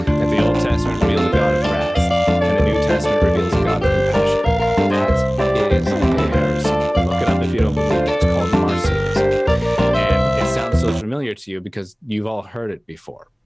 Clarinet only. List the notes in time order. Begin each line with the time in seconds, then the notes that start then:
0.08 F4
1.01 G4
1.16 A4
1.32 C5
1.62 D5
1.95 F5
2.10 F5
2.41 D5
2.74 D5
2.89 C5
3.05 D5
3.36 A4
3.52 G4
3.67 A4
3.83 C5
4.14 D5
4.45 F5
4.61 F5
4.92 E5
5.39 D5
5.70 C5
5.85 C5
6.01 G4
6.17 A4
6.33 C5
6.64 D5
6.97 F5
7.12 F5
7.77 D5
7.93 C5
8.08 D5
8.40 A4
8.55 G4
8.71 A4
8.86 A#4
9.17 C5
9.48 D5
9.65 D5
9.79 D5
9.95 E5